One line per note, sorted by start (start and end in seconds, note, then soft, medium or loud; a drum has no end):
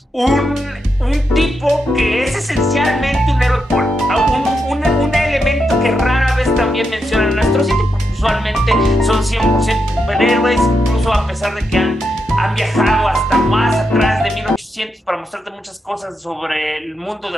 0.27 0.82 G1 medium
0.27 0.43 B3 medium
0.27 0.43 E4 soft
0.27 0.43 F4 soft
0.27 0.44 A4 medium
0.27 ride medium
0.56 hi-hat pedal medium
0.56 ride medium
0.84 1.39 F#1 medium
0.84 ride soft
1.13 hi-hat pedal medium
1.13 ride medium
1.30 1.40 B3 medium
1.30 1.41 D4 soft
1.30 1.41 F#4 medium
1.30 1.41 A4 medium
1.41 1.96 B1 medium
1.41 ride soft
1.69 hi-hat pedal soft
1.69 ride medium
1.86 2.25 C4 medium
1.86 2.25 E4 soft
1.86 2.25 F#4 medium
1.86 2.26 B4 medium
1.98 2.26 D2 medium
1.98 ride medium
2.27 2.54 A1 medium
2.27 hi-hat pedal medium
2.27 ride medium
2.45 ride soft
2.55 2.98 G1 medium
2.55 2.98 B3 medium
2.55 2.99 D4 medium
2.55 2.99 F4 medium
2.55 2.99 A4 medium
2.55 ride medium
2.85 3.12 G5 medium
2.85 hi-hat pedal medium
2.85 ride medium
3.01 3.12 F1 medium
3.13 3.55 B1 medium
3.13 3.57 A5 medium
3.13 ride medium
3.42 hi-hat pedal medium
3.42 ride medium
3.59 muted upright bass stroke soft
3.70 4.13 G1 medium
3.70 4.49 B3 medium
3.70 4.49 D4 medium
3.70 4.50 F4 medium
3.70 4.50 A4 medium
3.70 3.98 G5 medium
3.70 ride medium
3.99 4.16 B5 medium
3.99 hi-hat pedal medium
3.99 ride medium
4.16 4.46 A5 loud
4.16 muted upright bass stroke soft
4.16 ride soft
4.27 4.82 D2 medium
4.27 ride medium
4.45 4.72 G5 medium
4.45 snare medium
4.45 ride medium
4.56 hi-hat pedal medium
4.85 5.12 G1 medium
4.85 5.00 B3 medium
4.85 5.01 D4 medium
4.85 5.01 F4 medium
4.85 5.01 A4 medium
4.85 5.11 F5 medium
4.85 ride medium
5.13 5.40 F1 medium
5.13 5.43 F5 medium
5.13 hi-hat pedal medium
5.13 ride medium
5.41 5.69 D2 medium
5.41 5.59 D5 medium
5.41 ride medium
5.60 5.71 E5 medium
5.70 5.98 G#1 medium
5.70 6.13 B3 medium
5.70 6.13 D4 medium
5.70 6.14 F4 medium
5.70 6.14 A4 medium
5.70 6.01 F5 medium
5.70 hi-hat pedal soft
5.70 ride medium
5.99 6.42 B1 medium
5.99 6.98 G5 medium
5.99 ride medium
6.28 hi-hat pedal medium
6.28 ride medium
6.45 6.83 B3 medium
6.45 6.83 D4 medium
6.45 6.83 F4 medium
6.45 6.84 A4 medium
6.45 muted upright bass stroke soft
6.45 ride soft
6.56 7.11 D2 medium
6.56 ride medium
6.84 hi-hat pedal medium
6.84 ride medium
7.02 snare medium
7.02 ride soft
7.12 7.40 C2 medium
7.12 7.28 A#3 medium
7.12 7.29 D4 medium
7.12 7.29 E4 medium
7.12 7.30 G4 medium
7.12 ride soft
7.31 ride soft
7.41 7.69 G2 medium
7.41 7.58 A#3 medium
7.41 7.58 D4 medium
7.41 7.59 E4 medium
7.41 7.59 G4 medium
7.41 7.69 A#5 medium
7.41 hi-hat pedal medium
7.41 ride medium
7.59 ride soft
7.70 8.06 G1 medium
7.70 8.14 C6 medium
7.70 ride medium
8.00 hi-hat pedal medium
8.00 ride medium
8.09 8.18 C2 medium
8.19 8.27 C#2 medium
8.26 8.55 C2 medium
8.26 8.57 A#5 medium
8.26 ride medium
8.55 8.84 A#1 medium
8.55 8.72 D6 medium
8.55 hi-hat pedal medium
8.55 ride medium
8.71 9.12 A#3 medium
8.71 9.12 D4 medium
8.71 9.13 E4 medium
8.71 9.02 C6 loud
8.76 9.13 G4 medium
8.85 9.40 G1 medium
8.85 ride medium
9.00 9.28 A#5 medium
9.13 hi-hat pedal medium
9.13 ride medium
9.40 9.97 G1 medium
9.40 9.58 A3 medium
9.40 9.58 B3 medium
9.40 9.59 D4 medium
9.40 9.68 A5 loud
9.40 ride medium
9.44 9.59 F4 medium
9.69 9.97 A5 medium
9.69 hi-hat pedal medium
9.69 ride medium
9.88 ride medium
9.97 10.54 D2 medium
9.97 10.14 F5 medium
10.14 10.56 A3 medium
10.14 10.19 G5 medium
10.19 10.56 B3 medium
10.19 10.56 D4 medium
10.19 10.57 F4 medium
10.27 10.54 A5 medium
10.27 hi-hat pedal medium
10.27 ride medium
10.57 11.00 B1 medium
10.57 11.00 A3 medium
10.57 11.00 B3 medium
10.57 11.01 D4 medium
10.57 11.01 F4 medium
10.57 11.56 B5 medium
10.57 ride medium
10.86 hi-hat pedal medium
10.86 ride medium
11.03 11.13 F#1 medium
11.03 ride soft
11.14 11.57 D2 medium
11.14 ride medium
11.43 hi-hat pedal medium
11.43 ride medium
11.60 11.72 A2 medium
11.60 ride soft
11.72 12.15 D2 medium
11.72 11.88 A3 medium
11.72 11.88 C4 medium
11.72 11.88 E4 medium
11.72 11.88 F#4 medium
11.72 ride medium
12.01 12.28 A5 medium
12.01 hi-hat pedal medium
12.01 ride medium
12.17 muted upright bass stroke soft
12.17 ride soft
12.29 12.84 A1 medium
12.29 12.83 B5 medium
12.29 ride medium
12.58 hi-hat pedal medium
12.58 ride medium
12.75 12.85 A3 medium
12.75 12.85 C4 medium
12.75 12.86 E4 medium
12.75 12.86 F#4 medium
12.86 13.41 F#1 medium
12.86 13.14 A5 loud
12.86 ride medium
13.15 13.33 C6 loud
13.15 hi-hat pedal medium
13.15 ride medium
13.32 13.70 A3 medium
13.32 13.71 C4 medium
13.32 13.71 E4 medium
13.32 13.72 F#4 medium
13.32 13.62 B5 loud
13.32 snare medium
13.32 ride medium
13.45 13.99 A1 medium
13.61 13.73 A5 medium
13.72 13.99 E5 medium
13.72 hi-hat pedal medium
13.72 ride medium
13.90 14.01 A3 medium
13.90 14.01 B3 medium
13.90 14.01 D4 medium
13.90 14.01 F4 medium
14.01 14.56 G1 medium
14.01 14.20 G5 loud
14.01 ride medium
14.20 14.46 F5 medium
14.30 hi-hat pedal medium
14.30 ride medium
14.48 14.56 A3 medium
14.48 14.56 B3 medium
14.48 14.56 D4 medium
14.48 14.56 F4 medium
14.48 14.56 G5 loud
14.48 ride soft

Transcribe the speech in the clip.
Un, un tipo que es esencialmente un héroe pol, un, un, un, elemento que rara vez también mencionan en Astro City, porque usualmente son 100% superhéroes, incluso a pesar de que han, han viajado hasta más atrás de 1800 para mostrarte muchas cosas sobre el mundo de